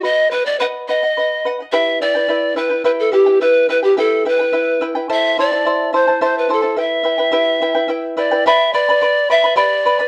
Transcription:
<<
  \new Staff \with { instrumentName = "Charango" } { \time 6/8 \key e \minor \tempo 4. = 71 <b' dis'' fis''>8 <b' dis'' fis''>16 <dis'' fis''>16 <b' dis'' fis''>8 <b' dis'' fis''>16 <dis'' fis''>16 <b' dis'' fis''>8 <b' dis'' fis''>16 <dis'' fis''>16 | <e' g' b' e'' g''>8 <e' b' e'' g''>16 <e' b' g''>16 <e' b' e'' g''>8 <e' b' e'' g''>16 <e' b' g''>16 <e' g' b' e'' g''>8 <e' b' e'' g''>16 <e' b' g''>16 | <e' b' e'' g''>8 <e' b' e'' g''>16 <e' b' g''>16 <e' g' b' e'' g''>8 <e' b' e'' g''>16 <e' b' g''>16 <e' b' e'' g''>8 <e' b' e'' g''>16 <e' b' g''>16 | <e' a' c'' e'' a''>8 <e' c'' e'' a''>16 <e' c'' a''>16 <e' c'' e'' a''>8 <e' c'' e'' a''>16 <e' c'' a''>16 <e' a' c'' e'' a''>8 <e' c'' e'' a''>16 <e' c'' a''>16 |
<e' b' e'' g''>8 <e' b' e'' g''>16 <e' b' g''>16 <e' g' b' e'' g''>8 <e' b' e'' g''>16 <e' b' g''>16 <e' b' e'' g''>8 <e' b' e'' g''>16 <e' b' g''>16 | \key g \major <g' b' d'' g'' b''>8 <b' d'' g'' b''>16 <b' d'' b''>16 <b' d'' g'' b''>8 <b' d'' g'' b''>16 <b' d'' b''>16 <g' b' d'' g'' b''>8 <b' d'' g'' b''>16 <b' d'' b''>16 | }
  \new Staff \with { instrumentName = "Pan flute" } { \time 6/8 \key e \minor dis''8 b'16 d''16 b'8 dis''4 r8 | e''8 d''4 b'8 b'16 a'16 g'8 | b'8 b'16 g'16 a'8 b'4 r8 | e''8 d''4 c''8 c''16 b'16 a'8 |
e''2~ e''8 d''8 | \key g \major e''8 d''4 e''8 d''4 | }
>>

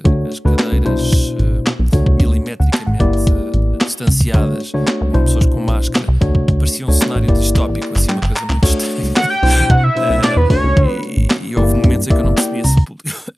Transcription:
<<
  \new Staff \with { instrumentName = "Analog synth lead" } { \time 4/4 \key d \major \tempo 4 = 112 r1 | r1 | r1 | r1 |
r4 fis''16 g''8. fis''16 e''8. d''16 b'16 cis''8~ | cis''8 r2. r8 | }
  \new Staff \with { instrumentName = "Tine electric piano" } { \time 4/4 \key d \major << { r1 | r8. fis''16 a''16 fis''8 r2 r16 | r1 | r2. g''8 bes''8 |
r1 | r2 r8 e''8 g''8 bes''8 | } \\ { <a d' fis' cis''>8 r16 <a d' fis' b'>8. <b, d' e' c''>4. r8 <a d' fis' cis''>8~ | <a d' fis' cis''>8 r4 <bes e' g' d''>4. r4 | <a d' fis' cis''>8 r16 <a d' fis' cis''>8. <b, d' e' c''>4. r8 <a d' fis' cis''>8~ | <a d' fis' cis''>8 r16 <a d' fis' cis''>8. <bes e' g' d''>4. r4 |
<a d' fis' cis''>4~ <a d' fis' cis''>16 r16 <b, d' e' c''>8. r16 <b, d' e' c''>4 <a d' fis' cis''>8~ | <a d' fis' cis''>4 r8 <a bes e' g' d''>8. r16 <bes e' g' d''>4 r8 | } >> }
  \new Staff \with { instrumentName = "Analog synth bass" } { \clef bass \time 4/4 \key d \major d,8 r16 d,16 r16 cis,16 c,4 a,,8 r16 b,,16 d,16 cis,16 | d,8 r16 d,16 r16 a,,16 g,,4 a,,8 r8 cis,8 | d,8 r16 d,16 r16 cis,16 c,4 b,,8 r16 c,16 d,16 cis,16 | d,8 r16 d,16 r16 a,,16 g,,8. a,,16 r16 g,,16 g,16 g,,16 r16 cis,16 |
d,16 r8 cis,16 r8 c,8 c8 r16 c,16 r16 e,16 d,16 cis,16 | d,16 r8 a,,16 r8 g,,8 g,8 r16 g,,16 r8 cis,8 | }
  \new DrumStaff \with { instrumentName = "Drums" } \drummode { \time 4/4 <hh bd>8 hh8 <hc hh sn>8 hh16 hh16 <hh bd>8 hh8 <hc hh sn>8 <hh bd>16 bd16 | <hh bd>8 hh8 <hc hh sn>8 <hh bd>16 hh16 <hh bd>8 hh8 <hc hh sn>8 <hh bd>16 bd16 | <hh bd>8 hh8 <hc hh sn>8 hh16 hh16 <hh bd>8 hh8 <hc hh sn>8 <hh bd>16 bd16 | <hh bd>8 hh8 <hc hh sn>8 <hh bd>16 hh16 <hc hh bd>8 <hc hh>16 <hc hh>16 <hc hh>16 hc16 <hc hh>16 hc16 |
<cymc hh bd>8 hh8 <hc hh sn>8 hh8 <hh bd>8 hh8 <hc hh sn>8 <hho bd>8 | <hh bd>8 hh8 <hc hh sn>8 hh8 <hh bd>8 <hh bd>8 <hc hh sn>8 hho16 bd16 | }
>>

